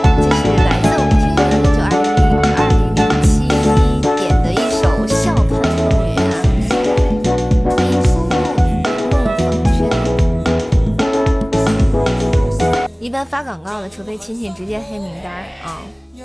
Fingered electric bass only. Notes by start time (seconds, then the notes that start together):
0.04 D2
0.44 A1
0.97 D2
2.18 D2
2.58 A1
3.12 D2
4.30 A1
5.11 A1
5.64 E2
5.91 A1
6.18 F#2
6.44 B1
7.24 B1
7.78 F#2
8.04 B1
8.31 D#2
8.58 E2
9.39 E2
9.93 B1
10.19 E2
10.46 E2
10.72 A1
11.53 A1
11.80 G#1
12.07 B1
12.33 G#1
12.60 E2